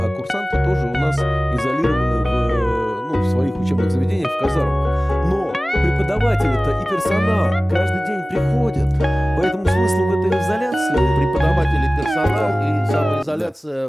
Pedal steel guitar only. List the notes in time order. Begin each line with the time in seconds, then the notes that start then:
Already playing: C#5
0.30 F#5
0.95 F5
1.18 D#5
1.58 C#5
1.84 D#5
2.26 D#5
2.49 B4
4.25 D#5
4.48 D5
4.65 C#5
5.55 F#5
6.21 F5
6.45 D#5
6.86 C#5
7.11 D#5
7.52 F5
7.75 F#5
9.04 G#5
9.44 F#5
9.68 A#5
10.32 G#5
10.74 F#5
10.98 A#5
11.40 G#5
11.65 G#5
12.06 F#5
12.29 F5
12.94 D#5